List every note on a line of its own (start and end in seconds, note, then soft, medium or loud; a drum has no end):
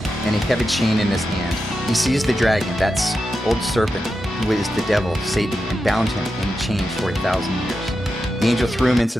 0.05 0.39 D1 loud
0.05 0.41 D2 loud
0.05 0.42 A2 loud
0.05 0.42 D3 loud
0.05 kick loud
0.05 crash medium
0.23 crash medium
0.42 0.59 E1 loud
0.42 0.60 E2 loud
0.42 0.60 B2 loud
0.42 0.60 E3 loud
0.42 kick loud
0.42 crash medium
0.59 0.77 F1 medium
0.59 0.79 F2 medium
0.59 0.79 C3 loud
0.59 0.79 F3 loud
0.59 kick loud
0.59 crash medium
0.79 1.13 D1 loud
0.79 1.15 D2 loud
0.79 1.15 A2 loud
0.79 1.16 D3 loud
0.79 snare medium
0.97 high tom medium
1.15 1.50 E1 loud
1.15 1.51 E2 medium
1.15 1.51 B2 loud
1.15 1.52 E3 medium
1.15 mid tom loud
1.32 floor tom medium
1.51 1.85 B0 medium
1.51 1.87 B1 medium
1.51 1.88 F#2 medium
1.51 1.88 B2 medium
1.51 kick loud
1.51 crash loud
1.51 crash medium
1.72 2.06 F#4 loud
1.88 2.06 A1 loud
1.88 2.06 A2 loud
1.88 2.06 E3 loud
1.88 2.07 A3 medium
1.88 snare loud
1.88 crash medium
2.06 2.23 B0 medium
2.06 2.21 B1 medium
2.06 2.22 F#2 medium
2.06 2.42 A4 medium
2.06 kick medium
2.24 2.42 B0 loud
2.24 2.41 B1 medium
2.24 2.42 F#2 loud
2.24 2.42 B2 loud
2.24 kick loud
2.24 crash medium
2.42 2.60 B0 medium
2.42 2.57 B1 medium
2.42 2.58 F#2 medium
2.42 2.61 D5 medium
2.42 kick medium
2.60 2.78 A1 loud
2.60 2.78 A2 medium
2.60 2.79 E3 loud
2.60 2.79 A3 medium
2.60 2.97 E5 medium
2.60 snare loud
2.60 crash medium
2.78 2.96 B0 medium
2.78 2.94 B1 medium
2.78 2.94 F#2 medium
2.78 kick medium
2.96 3.14 A1 medium
2.96 3.15 A2 medium
2.96 3.15 E3 medium
2.96 3.15 A3 loud
2.96 3.16 F#5 medium
2.96 kick loud
2.96 crash medium
3.15 3.50 B1 medium
3.15 3.50 B2 medium
3.15 3.51 F#3 loud
3.15 3.52 B3 loud
3.15 3.34 A5 medium
3.15 kick medium
3.33 3.70 B5 loud
3.33 snare loud
3.33 crash medium
3.50 3.69 B0 loud
3.50 3.69 B1 medium
3.50 3.69 F#2 loud
3.50 3.70 B2 loud
3.50 kick loud
3.68 3.87 B0 medium
3.68 3.85 B1 medium
3.68 3.85 F#2 medium
3.68 kick medium
3.68 crash medium
3.87 4.06 E1 loud
3.87 4.05 E2 medium
3.87 4.06 B2 medium
3.87 4.06 E3 loud
3.87 kick loud
4.04 4.24 B0 medium
4.04 4.21 B1 medium
4.04 4.21 F#2 medium
4.04 4.24 B4 loud
4.04 snare loud
4.04 crash medium
4.24 4.42 B0 medium
4.24 4.41 B1 loud
4.24 4.41 F#2 loud
4.24 4.42 B2 loud
4.24 4.41 F#4 medium
4.24 kick loud
4.41 4.77 B0 medium
4.41 4.78 B1 medium
4.41 4.78 F#2 loud
4.41 4.79 B2 loud
4.41 4.60 E4 medium
4.41 kick loud
4.41 crash medium
4.63 4.80 D4 medium
4.78 4.97 A1 loud
4.78 4.97 A2 loud
4.78 4.97 E3 loud
4.78 4.97 A3 loud
4.78 5.85 F#4 loud
4.78 snare loud
4.78 crash medium
4.97 5.15 B0 medium
4.97 5.13 B1 medium
4.97 5.13 F#2 medium
4.97 kick medium
5.15 5.33 B0 loud
5.15 5.33 B1 loud
5.15 5.34 F#2 loud
5.15 5.34 B2 loud
5.15 kick loud
5.15 crash medium
5.34 5.51 B0 medium
5.34 5.49 B1 medium
5.34 5.49 F#2 medium
5.34 kick medium
5.52 5.69 A1 medium
5.52 5.70 A2 medium
5.52 5.71 E3 medium
5.52 5.71 A3 loud
5.52 snare loud
5.52 crash medium
5.70 5.88 B0 medium
5.70 5.86 B1 medium
5.70 5.86 F#2 medium
5.70 kick medium
5.88 6.06 A1 medium
5.88 6.07 A2 medium
5.88 6.05 E3 loud
5.88 6.05 A3 loud
5.88 kick loud
5.88 crash medium
6.05 6.41 B1 loud
6.05 6.42 B2 medium
6.05 6.43 F#3 loud
6.05 6.43 B3 loud
6.05 kick loud
6.25 snare loud
6.25 crash medium
6.42 6.61 B0 medium
6.42 6.60 B1 medium
6.42 6.61 F#2 medium
6.42 6.61 B2 medium
6.42 kick loud
6.61 6.78 B0 medium
6.61 6.76 B1 medium
6.61 6.77 F#2 medium
6.61 kick medium
6.61 crash medium
6.78 6.97 E1 loud
6.78 6.97 E2 medium
6.78 6.97 B2 medium
6.78 6.98 E3 loud
6.78 kick loud
6.97 7.15 B0 medium
6.97 7.13 B1 medium
6.97 7.13 F#2 medium
6.97 7.15 B4 loud
6.97 snare loud
6.97 crash medium
7.15 7.33 B0 medium
7.15 7.32 B1 loud
7.15 7.33 F#2 medium
7.15 7.34 B2 loud
7.15 7.36 F#4 medium
7.15 kick loud
7.33 7.68 B0 medium
7.33 7.70 B1 medium
7.33 7.70 F#2 loud
7.33 7.71 B2 loud
7.33 7.51 E4 loud
7.33 kick loud
7.33 crash medium
7.51 7.70 D4 medium
7.69 7.88 A1 medium
7.69 7.88 A2 loud
7.69 7.89 E3 loud
7.69 7.89 A3 loud
7.69 8.76 B4 loud
7.69 snare loud
7.69 crash medium
7.88 8.06 B0 medium
7.88 8.04 B1 medium
7.88 8.04 F#2 medium
7.88 kick medium
8.06 8.24 B0 medium
8.06 8.22 B1 medium
8.06 8.23 F#2 loud
8.06 8.25 B2 loud
8.06 kick loud
8.06 crash medium
8.24 8.42 B0 medium
8.24 8.39 B1 medium
8.24 8.40 F#2 medium
8.24 kick medium
8.41 8.60 A1 loud
8.41 8.61 A2 loud
8.41 8.61 E3 loud
8.41 8.62 A3 loud
8.41 snare loud
8.41 crash medium
8.61 8.79 B0 medium
8.61 8.77 B1 medium
8.61 8.77 F#2 medium
8.61 kick medium
8.79 8.97 A1 loud
8.79 8.97 A2 loud
8.79 8.97 E3 loud
8.79 8.98 A3 loud
8.79 kick loud
8.79 crash medium
8.97 9.02 B1 medium
8.97 9.02 B2 medium
8.97 9.02 F#3 loud
8.97 9.02 B3 loud
8.97 kick loud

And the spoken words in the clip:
and a heavy chain in his hand. He seized the dragon, that's old serpent, who is the devil, Satan, and bound him in chains for a thousand years. The angel threw him into